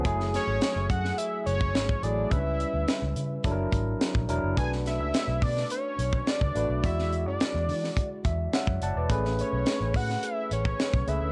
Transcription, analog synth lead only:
\new Staff \with { instrumentName = "Analog synth lead" } { \time 4/4 \key a \major \tempo 4 = 106 r8 cis''4 fis''8 e''8 cis''4 d''8 | e''2 r2 | gis''8 e''4 d''8 cis''4 d''4 | e''8. d''2 r4 r16 |
r8 cis''4 fis''8 e''8 cis''4 e''8 | }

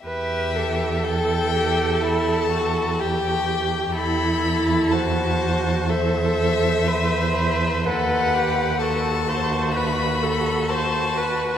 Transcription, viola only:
\new Staff \with { instrumentName = "Viola" } { \time 4/4 \key e \minor \tempo 4 = 62 b'8 a'2~ a'8 g'4 | e'4 fis'4 a'4 c''4 | b'4 a'8 c''8 b'8 a'8 c''8 b'8 | }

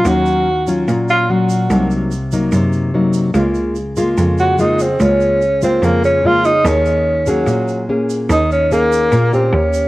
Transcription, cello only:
\new Staff \with { instrumentName = "Cello" } { \clef bass \time 4/4 \key ees \dorian \tempo 4 = 146 ees,2 bes,2 | c,2 ges,2 | des,2 f,2 | des,2 f,2 |
ees,2 bes,2 | ees,2 bes,4 ees,4 | }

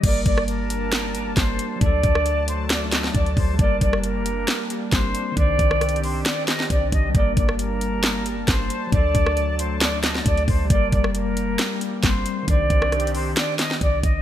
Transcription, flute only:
\new Staff \with { instrumentName = "Flute" } { \time 4/4 \key g \minor \tempo 4 = 135 d''8 d''8 bes'2 c''4 | d''4. c''8 d''8 ees''8 d''8 c''8 | d''8 d''8 bes'2 c''4 | d''4. c''8 d''8 ees''8 d''8 ees''8 |
d''8 d''8 bes'2 c''4 | d''4. c''8 d''8 ees''8 d''8 c''8 | d''8 d''8 bes'2 c''4 | d''4. c''8 d''8 ees''8 d''8 ees''8 | }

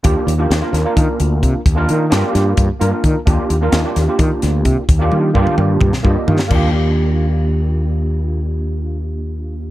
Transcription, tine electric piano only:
\new Staff \with { instrumentName = "Tine electric piano" } { \time 7/8 \key ees \major \tempo 4 = 130 << { r2. r8 | r2. r8 | r2. r8 | r2 r8 ees''8 f''8 |
r2. r8 | r2. r8 | } \\ { <bes d' f' g'>8 r16 <bes d' f' g'>8 <bes d' f' bes'>8 <bes d' f' bes'>4. r16 | r16 <bes d' f' bes'>8 r16 <bes d' f' g'>4~ <bes d' f' g'>16 r16 <bes d' f' bes'>8. r16 | <bes d' f' g'>8 r16 <bes d' f' bes'>8 <bes d' f' g'>8 <bes d' f' g'>4. r16 | r16 <bes d' f' g'>8 r16 <bes d' f' g'>4~ <bes d' f' g'>16 r16 <bes d' f' g'>8. r16 |
<bes d' f' g'>2.~ <bes d' f' g'>8~ | <bes d' f' g'>2.~ <bes d' f' g'>8 | } >> }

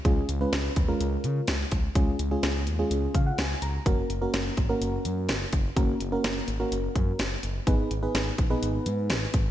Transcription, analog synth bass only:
\new Staff \with { instrumentName = "Analog synth bass" } { \clef bass \time 4/4 \key fis \mixolydian \tempo 4 = 126 cis,8 cis,8 cis,8 dis,8 cis,8 cis8 cis,8 cis,8 | cis,8 cis,8 cis,8 dis,8 cis,8 cis8 cis,8 cis,8 | fis,,8 fis,,8 fis,,8 gis,,8 fis,,8 fis,8 fis,,8 fis,,8 | fis,,8 fis,,8 fis,,8 gis,,8 fis,,8 fis,8 fis,,8 fis,,8 |
gis,,8 gis,,8 gis,,8 ais,,8 gis,,8 gis,8 gis,,8 gis,,8 | }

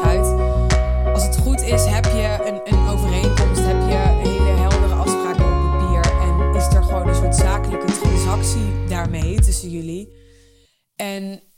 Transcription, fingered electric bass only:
\new Staff \with { instrumentName = "Fingered electric bass" } { \clef bass \time 4/4 \key fis \major \tempo 4 = 90 b,,8. ais,,16 r4. fis,,4 r8 | ais,,8. gis,,16 ais,,4. cis,4 r8 | cis,8. b,,16 cis,4. gis,,4 r8 | fis,,1 | }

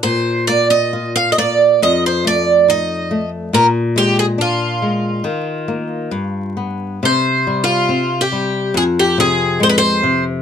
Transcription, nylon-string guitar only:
\new Staff \with { instrumentName = "Nylon-string guitar" } { \clef bass \time 2/4 \key bes \mixolydian \tempo 4 = 70 bes,8 bes8 f'8 bes8 | f,8 a8 ees'8 a8 | bes,8 aes8 d'8 aes8 | ees8 bes8 g,8 b8 |
\key f \dorian c8 g8 c'8 g8 | f,8 c8 aes8 c8 | }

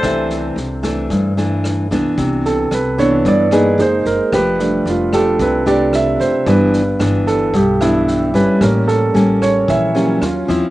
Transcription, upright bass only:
\new Staff \with { instrumentName = "Upright bass" } { \clef bass \time 4/4 \key c \major \tempo 4 = 112 c,4 c,4 g,4. c,16 r16 | c,4 c,4 g,4 fis,,8 fis,,16 r16 | f,,4 f,,4 c,4. f,,16 r16 | g,,4 g,,4 b,,4. g,,16 r16 |
a,,4 a,,4 bes,,4 ees,8 ees,16 r16 | }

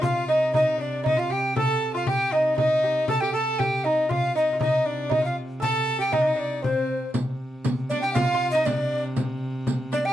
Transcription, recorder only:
\new Staff \with { instrumentName = "Recorder" } { \time 2/4 \key c \dorian \tempo 4 = 118 f''8 ees''8 ees''8 d''8 | ees''16 f''16 g''8 a''8. f''16 | g''8 ees''8 ees''4 | a''16 g''16 a''8 g''8 ees''8 |
f''8 ees''8 ees''8 d''8 | ees''16 f''16 r8 a''8. g''16 | ees''8 d''8 c''4 | r4. d''16 g''16 |
f''8. ees''16 d''8. r16 | r4. d''16 g''16 | }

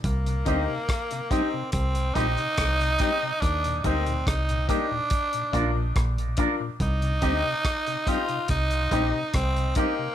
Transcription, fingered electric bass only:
\new Staff \with { instrumentName = "Fingered electric bass" } { \clef bass \time 4/4 \key c \minor \tempo 4 = 71 c,8 d,16 r4 r16 c,8 bes,,16 r16 c,8 r8 | ees,8 d,8 c,8 r4 bes,,8 bes,,8 r8 | c,8 d,16 r4 r16 c,8 bes,,16 r16 c,8 r8 | }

